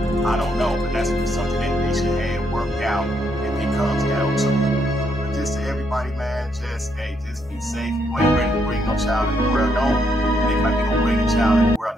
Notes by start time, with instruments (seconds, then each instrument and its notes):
Already playing: double bass section F1, sub bass F1, cello section F2, viola section G#3 F4, synth texture G#4 C5 F5, violin section C5
2.72 sub bass C#2, cello section C#2, double bass section C#2, viola section G#3 E4, synth texture G#4 C#5 E5, violin section C#5
7.51 cello section A#3, violin section A#5
8.18 sub bass G#1, double bass section G#1, cello section G#3, french horn section G#3 D#4, viola section B3 D#4, synth texture D#4 D#5, violin section D#5 G#5 D#6, sub drop
8.35 double bass section G#1, viola section D#4
8.52 double bass section G#1, viola section D#4 G#4
8.70 double bass section G#1, viola section D#4
8.86 double bass section G#1, viola section B3 D#4, violin section G#6
9.21 double bass section G#1, cello section C#4, viola section D#4 G#4, violin section C#6
9.38 double bass section G#1, viola section B3 D#4
9.55 double bass section G#1, cello section B3, viola section D#4, felt piano G4 G6, violin section B5
9.89 double bass section G#1, viola section B3 D#4
10.23 double bass section G#1, viola section D#4 G#4
10.40 double bass section G#1, viola section B3 D#4
10.57 double bass section G#1, viola section D#4
10.91 double bass section G#1, cello section A#3, viola section B3 D#4, violin section A#5
11.09 double bass section G#1, viola section D#4
11.25 double bass section G#1, viola section D#4 G#4
11.42 double bass section G#1, viola section D#4
11.60 double bass section G#1, viola section B3 D#4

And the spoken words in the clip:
I don't know, but that's something that they should have worked out if it comes down to it. But just to everybody, man, just hey, just be safe. If you ain't ready to bring no child in the world, don't make like you're gonna bring a child in the world.